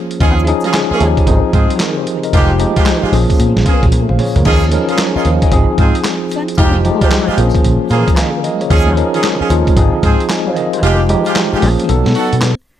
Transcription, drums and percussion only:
0.11 closed hi-hat
0.20 kick, closed hi-hat
0.47 closed hi-hat
0.64 closed hi-hat
0.73 snare, clap, closed hi-hat
1.00 closed hi-hat
1.17 kick, closed hi-hat
1.27 kick, closed hi-hat
1.53 kick, closed hi-hat
1.70 closed hi-hat
1.80 snare, clap, closed hi-hat
2.07 closed hi-hat
2.23 closed hi-hat
2.33 kick, closed hi-hat
2.60 closed hi-hat
2.76 kick, closed hi-hat
2.86 snare, clap, closed hi-hat
3.13 open hi-hat
3.30 kick, closed hi-hat
3.40 closed hi-hat
3.57 snare
3.66 kick, closed hi-hat
3.83 kick, closed hi-hat
3.92 closed hi-hat, high tom
4.09 mid tom
4.19 mid tom, open hi-hat
4.36 closed hi-hat, floor tom
4.45 kick, crash
4.72 closed hi-hat
4.89 closed hi-hat
4.98 snare, clap, closed hi-hat
5.25 closed hi-hat
5.42 kick, closed hi-hat
5.52 kick, closed hi-hat
5.78 kick, closed hi-hat
5.95 closed hi-hat
6.04 snare, clap, closed hi-hat
6.31 closed hi-hat
6.48 closed hi-hat
6.58 kick, closed hi-hat
6.85 closed hi-hat
7.01 kick, closed hi-hat
7.11 snare, clap, closed hi-hat
7.38 closed hi-hat
7.55 kick, closed hi-hat
7.64 closed hi-hat
7.91 closed hi-hat
8.08 kick, closed hi-hat
8.17 snare, clap, closed hi-hat
8.44 closed hi-hat
8.61 closed hi-hat
8.70 kick, closed hi-hat
8.97 closed hi-hat
9.14 closed hi-hat
9.23 snare, clap, closed hi-hat
9.50 closed hi-hat
9.67 kick, closed hi-hat
9.77 kick, closed hi-hat
10.03 kick, closed hi-hat
10.20 closed hi-hat
10.30 snare, clap, closed hi-hat
10.57 closed hi-hat
10.73 closed hi-hat
10.83 closed hi-hat
11.09 closed hi-hat
11.26 closed hi-hat
11.36 snare, clap, closed hi-hat
11.62 open hi-hat
11.80 closed hi-hat
11.89 closed hi-hat
12.06 snare
12.15 closed hi-hat
12.33 closed hi-hat
12.42 snare, clap, closed hi-hat

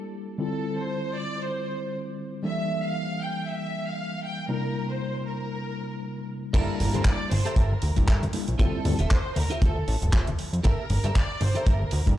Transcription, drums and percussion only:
6.54 kick, closed hi-hat, crash, high conga
6.80 open hi-hat, low conga
6.94 closed hi-hat, high conga
7.05 kick, clap, closed hi-hat
7.31 open hi-hat, high conga
7.46 closed hi-hat
7.56 kick, closed hi-hat
7.72 high conga
7.82 open hi-hat
7.96 kick, closed hi-hat
8.08 kick, clap, closed hi-hat
8.23 closed hi-hat, high conga
8.33 open hi-hat
8.48 closed hi-hat
8.59 kick, closed hi-hat, high conga
8.85 open hi-hat, low conga
8.99 closed hi-hat, high conga
9.11 kick, clap, closed hi-hat
9.36 open hi-hat, high conga
9.50 closed hi-hat
9.62 kick, closed hi-hat
9.77 high conga
9.88 open hi-hat
10.02 closed hi-hat, low conga
10.12 kick, clap, closed hi-hat
10.27 closed hi-hat, high conga
10.39 open hi-hat
10.53 closed hi-hat
10.64 kick, closed hi-hat, high conga
10.90 open hi-hat, low conga
11.04 closed hi-hat, high conga
11.15 kick, clap, closed hi-hat
11.41 open hi-hat, high conga
11.55 closed hi-hat
11.66 kick, closed hi-hat
11.82 high conga
11.91 open hi-hat
12.07 kick, closed hi-hat

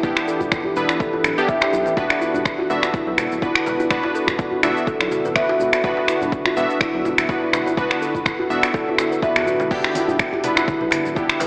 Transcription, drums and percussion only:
0.03 kick, shaker
0.16 finger snap, djembe slap
0.27 djembe tone, shaker
0.41 kick, djembe bass, shaker
0.52 finger snap, kick, djembe tone, shaker
0.64 djembe bass
0.76 shaker
0.89 finger snap, djembe tone, shaker
1.00 kick, shaker
1.13 djembe tone
1.24 finger snap, djembe slap, shaker
1.38 shaker
1.49 kick, djembe tone, shaker
1.61 finger snap, djembe slap
1.73 djembe tone, shaker
1.86 djembe slap, shaker
1.97 kick, djembe tone, shaker
2.10 finger snap, djembe slap
2.21 djembe tone, shaker
2.34 djembe bass, shaker
2.45 finger snap, kick, shaker
2.58 djembe tone, djembe bass
2.70 shaker
2.83 finger snap, djembe tone, shaker
2.94 kick, shaker
3.18 finger snap, djembe slap, djembe tone, shaker
3.32 shaker
3.42 kick, djembe tone, shaker
3.55 finger snap
3.66 djembe slap, shaker
3.80 djembe tone, shaker
3.90 finger snap, kick, shaker
4.03 djembe slap, djembe tone
4.15 shaker
4.27 finger snap, kick, djembe bass, shaker
4.39 kick, djembe tone, shaker
4.51 djembe bass
4.63 finger snap, djembe tone, shaker
4.77 shaker
4.87 kick, shaker
5.01 finger snap, djembe tone
5.12 djembe slap, shaker
5.25 djembe tone, shaker
5.36 finger snap, kick, shaker
5.49 djembe slap
5.60 djembe tone, shaker
5.73 finger snap, djembe slap, shaker
5.84 kick, djembe tone, shaker
5.97 djembe slap
6.08 finger snap, shaker
6.22 djembe tone, djembe bass, shaker
6.32 kick, shaker
6.46 finger snap, djembe tone, djembe bass
6.57 shaker
6.70 shaker
6.80 finger snap, kick, djembe tone, shaker
7.05 djembe slap, djembe tone, shaker
7.18 finger snap, shaker
7.29 kick, shaker
7.41 djembe tone
7.53 finger snap, djembe slap, shaker
7.67 djembe tone, shaker
7.77 kick, shaker
7.91 finger snap, djembe slap
8.02 djembe tone, shaker
8.15 kick, djembe bass, shaker
8.26 finger snap, kick, djembe tone, shaker
8.40 djembe bass
8.51 shaker
8.63 finger snap, djembe tone, shaker
8.74 kick, shaker
8.88 djembe tone
8.98 finger snap, djembe slap, shaker
9.12 shaker
9.22 kick, djembe tone, shaker
9.36 finger snap, djembe slap
9.46 djembe tone, shaker
9.60 djembe slap, shaker
9.71 kick, crash, djembe tone, shaker
9.84 finger snap, djembe slap
9.95 open hi-hat, muted conga, high conga, djembe tone, shaker
10.08 djembe bass, shaker
10.19 finger snap, kick, shaker
10.33 muted conga, djembe tone, djembe bass
10.44 open hi-hat, low conga, shaker
10.56 finger snap, djembe tone, shaker
10.68 kick, muted conga, high conga, shaker
10.81 low conga
10.91 finger snap, open hi-hat, djembe slap, djembe tone, shaker
11.05 muted conga, shaker
11.15 kick, djembe tone, shaker
11.29 finger snap
11.40 open hi-hat, djembe slap, muted conga, high conga, shaker

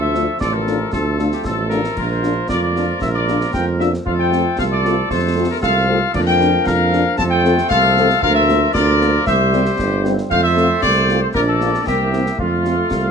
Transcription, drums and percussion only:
0.15 snare
0.41 concert bass drum, snare
0.67 snare
0.93 concert bass drum, snare
1.19 snare
1.32 snare
1.45 concert bass drum, snare
1.71 snare
1.84 snare
1.97 concert bass drum, crash
2.23 snare
2.49 concert bass drum, snare
2.76 snare
3.02 concert bass drum, snare
3.28 snare
3.41 snare
3.54 concert bass drum, snare
3.80 snare
3.94 snare
4.06 concert bass drum
4.32 snare
4.59 concert bass drum, snare
4.85 snare
5.10 concert bass drum, snare
5.63 concert bass drum, snare
6.15 concert bass drum, crash
6.41 snare
6.67 concert bass drum, snare
6.93 snare
7.19 concert bass drum, snare
7.45 snare
7.58 snare
7.71 concert bass drum, snare
7.97 snare
8.10 snare
8.23 concert bass drum
8.49 snare
8.75 concert bass drum, snare
9.01 snare
9.27 concert bass drum, snare
9.53 snare
9.65 snare
9.79 concert bass drum, snare
10.05 snare
10.18 snare
10.31 concert bass drum, crash
10.57 snare
10.83 concert bass drum, snare
11.09 snare
11.35 concert bass drum, snare
11.61 snare
11.74 snare
11.87 concert bass drum, snare
12.13 snare
12.26 snare
12.39 concert bass drum
12.65 snare
12.91 concert bass drum, snare

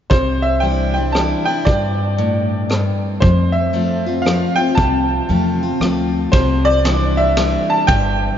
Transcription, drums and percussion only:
0.11 kick
1.15 cross-stick
1.67 kick
2.70 cross-stick
3.22 kick
4.26 cross-stick
4.78 kick
5.81 cross-stick
6.33 kick, ride
6.85 cross-stick, ride
7.37 cross-stick, ride
7.88 kick, ride

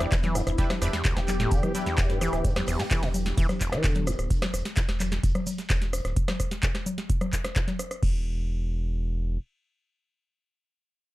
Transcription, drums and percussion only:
0.00 cross-stick, snare, closed hi-hat, shaker
0.12 kick, cross-stick, snare, clap, closed hi-hat, shaker
0.23 snare, closed hi-hat, low conga, shaker
0.35 cross-stick, open hi-hat, shaker
0.47 cross-stick, open hi-hat, shaker
0.58 kick, closed hi-hat, shaker
0.70 cross-stick, snare, closed hi-hat, low conga, shaker
0.82 cross-stick, open hi-hat, shaker
0.93 snare, closed hi-hat, shaker
1.04 kick, snare, clap, closed hi-hat, shaker
1.17 cross-stick, snare, closed hi-hat, shaker
1.28 clap, open hi-hat, low conga, shaker
1.40 snare, closed hi-hat, shaker
1.51 kick, closed hi-hat, shaker
1.63 cross-stick, closed hi-hat, low conga, shaker
1.75 open hi-hat, low conga, shaker
1.86 snare, closed hi-hat, shaker
1.98 kick, cross-stick, snare, clap, closed hi-hat, shaker
2.10 snare, closed hi-hat, shaker
2.21 cross-stick, open hi-hat, shaker
2.33 cross-stick, snare, closed hi-hat, shaker
2.44 kick, closed hi-hat, shaker
2.56 cross-stick, snare, closed hi-hat, low conga, shaker
2.67 cross-stick, open hi-hat, shaker
2.79 snare, closed hi-hat, shaker
2.91 kick, snare, clap, closed hi-hat, shaker
3.03 cross-stick, snare, closed hi-hat, shaker
3.14 open hi-hat, low conga, shaker
3.26 snare, closed hi-hat, shaker
3.37 kick, closed hi-hat, shaker
3.49 cross-stick, snare, closed hi-hat, low conga, shaker
3.60 kick, clap, open hi-hat, shaker
3.72 cross-stick, snare, closed hi-hat, shaker
3.84 kick, cross-stick, snare, clap, closed hi-hat, shaker
3.95 snare, closed hi-hat, low conga, shaker
4.07 cross-stick, open hi-hat, shaker
4.19 cross-stick, open hi-hat, shaker
4.30 kick, closed hi-hat, shaker
4.42 cross-stick, snare, closed hi-hat, low conga, shaker
4.54 cross-stick, open hi-hat, shaker
4.65 snare, closed hi-hat, shaker
4.76 kick, snare, clap, closed hi-hat, shaker
4.89 cross-stick, snare, closed hi-hat, shaker
5.00 clap, open hi-hat, low conga, shaker
5.12 snare, closed hi-hat, shaker
5.23 kick, closed hi-hat, shaker
5.35 cross-stick, closed hi-hat, low conga, shaker
5.46 open hi-hat, low conga, shaker
5.58 snare, closed hi-hat, shaker
5.70 kick, cross-stick, snare, clap, closed hi-hat, shaker
5.82 snare, closed hi-hat, shaker
5.93 cross-stick, open hi-hat, shaker
6.05 cross-stick, snare, closed hi-hat, shaker
6.16 kick, closed hi-hat, shaker
6.28 cross-stick, snare, closed hi-hat, low conga, shaker
6.40 kick, cross-stick, open hi-hat, shaker
6.51 snare, closed hi-hat, shaker
6.63 kick, clap, closed hi-hat, shaker
6.75 cross-stick, snare, closed hi-hat, shaker
6.86 open hi-hat, low conga, shaker
6.98 snare, closed hi-hat, shaker
7.10 kick, closed hi-hat, shaker
7.21 cross-stick, closed hi-hat, low conga, shaker
7.33 kick, clap, open hi-hat, shaker
7.45 cross-stick, snare, closed hi-hat, shaker
7.56 kick, cross-stick, clap, closed hi-hat, shaker
7.68 snare, closed hi-hat, low conga, shaker
7.79 cross-stick, open hi-hat, shaker
7.91 cross-stick, open hi-hat, shaker
8.03 kick, crash

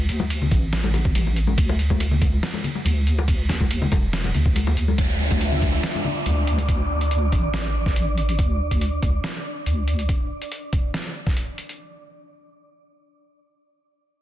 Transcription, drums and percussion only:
0.09 closed hi-hat
0.20 muted conga, high conga
0.30 closed hi-hat, ride
0.42 low conga
0.51 kick, closed hi-hat, muted conga
0.73 snare, closed hi-hat, ride
0.84 high conga
0.94 closed hi-hat, muted conga, low conga
1.05 kick
1.15 closed hi-hat, ride, high conga
1.27 muted conga
1.36 closed hi-hat
1.47 high conga
1.58 kick, closed hi-hat, ride
1.69 muted conga
1.79 closed hi-hat
1.90 kick, high conga
2.00 closed hi-hat, ride, muted conga
2.11 low conga
2.22 kick, closed hi-hat, high conga
2.43 snare, closed hi-hat, ride, muted conga
2.54 high conga
2.64 closed hi-hat, low conga
2.75 muted conga
2.85 closed hi-hat, ride, high conga
3.07 closed hi-hat
3.18 muted conga, high conga
3.28 kick, closed hi-hat, ride
3.49 snare, closed hi-hat, muted conga
3.60 kick, high conga
3.71 closed hi-hat, ride
3.82 low conga
3.92 kick, closed hi-hat, muted conga
4.13 snare, closed hi-hat, ride
4.24 muted conga, high conga
4.34 closed hi-hat, low conga
4.46 kick
4.55 closed hi-hat, ride, high conga
4.67 muted conga
4.77 closed hi-hat
4.88 high conga
4.98 kick, closed hi-hat
5.31 kick, closed hi-hat, high conga
5.41 closed hi-hat
5.52 low conga
5.62 kick, closed hi-hat, high conga
5.83 snare, closed hi-hat
5.95 high conga
6.04 low conga
6.26 closed hi-hat, high conga
6.47 closed hi-hat
6.58 closed hi-hat, high conga
6.68 kick, closed hi-hat
7.01 closed hi-hat
7.11 closed hi-hat
7.32 kick, closed hi-hat
7.54 snare, closed hi-hat
7.86 kick, snare
7.96 closed hi-hat
8.18 closed hi-hat
8.29 closed hi-hat
8.39 kick, closed hi-hat
8.71 kick, closed hi-hat
8.81 closed hi-hat
9.03 kick, closed hi-hat
9.24 snare, closed hi-hat
9.66 closed hi-hat
9.88 closed hi-hat
9.99 closed hi-hat
10.09 kick, closed hi-hat
10.42 closed hi-hat
10.52 closed hi-hat
10.73 kick, closed hi-hat
10.94 snare, closed hi-hat
11.27 kick, snare
11.37 closed hi-hat
11.58 closed hi-hat
11.69 closed hi-hat

